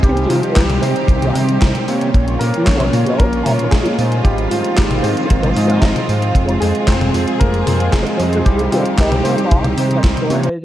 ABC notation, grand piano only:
X:1
M:4/4
L:1/8
Q:1/4=114
K:Cphr
V:1 name="Grand piano"
[G,G] [F,F] [G,G] [Cc]4 z | z [B,B] [Dd]2 [B,B]2 [A,A]2 | [G,G] [F,F] [G,G] [Cc]4 z | z [A,A] [Cc]2 [B,B]2 [A,A]2 |
[G,G] [F,F] [G,G] [Cc]4 z |]